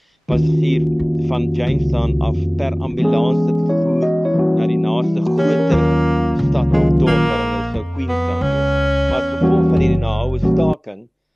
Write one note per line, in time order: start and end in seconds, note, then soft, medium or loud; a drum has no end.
0.29 0.96 D#2 medium
0.29 2.96 D#3 medium
0.29 2.98 A#3 medium
0.29 2.97 F#4 medium
0.33 2.98 C#4 medium
0.33 2.99 F4 medium
0.99 1.64 F2 medium
1.67 2.34 C#2 medium
2.34 2.87 F2 medium
2.90 muted upright bass stroke soft
2.98 4.32 E3 medium
2.98 4.33 G#3 medium
2.98 4.34 B3 medium
3.03 4.35 C#4 medium
3.03 3.69 G#4 medium
3.69 4.02 E4 soft
3.69 4.01 C#5 medium
4.02 4.24 F#4 medium
4.02 4.24 D#5 medium
4.25 4.57 E4 soft
4.25 4.57 C#5 medium
4.34 5.67 E3 medium
4.34 5.02 G3 medium
4.34 5.03 A#3 medium
4.38 5.03 C#4 medium
4.38 5.04 F#4 medium
5.04 5.25 G3 soft
5.04 5.25 E4 soft
5.26 5.36 A#3 medium
5.26 5.37 F#4 medium
5.37 5.59 A#3 soft
5.37 5.74 C#4 medium
5.37 5.59 G4 medium
5.59 5.70 C#4 soft
5.59 5.92 A#4 medium
5.69 6.36 D#2 medium
5.69 6.67 D#3 medium
5.69 6.67 F#3 soft
5.69 6.68 A#3 soft
5.69 6.39 A#3 medium
5.69 6.68 C#4 medium
5.69 6.68 F4 medium
6.39 7.03 C#2 medium
6.71 7.23 D#3 medium
6.71 7.23 F#3 medium
6.71 6.89 G#3 medium
6.71 7.24 A#3 medium
6.71 7.24 C#4 medium
6.71 7.24 F4 medium
7.06 7.70 A#1 medium
7.06 7.70 A#3 loud
7.74 8.38 F2 medium
8.09 8.44 B3 medium
8.41 9.05 C#2 medium
8.41 9.77 C#4 loud
9.09 9.78 E2 medium
9.41 9.93 E3 medium
9.41 9.93 G3 medium
9.41 9.94 A#3 medium
9.41 9.94 C#4 medium
9.41 9.94 F#4 medium
9.76 10.40 F#1 medium
10.42 10.73 A#1 medium
10.42 10.70 E3 medium
10.42 10.70 G3 medium
10.42 10.70 A#3 medium
10.42 10.71 C#4 medium
10.42 10.71 F#4 medium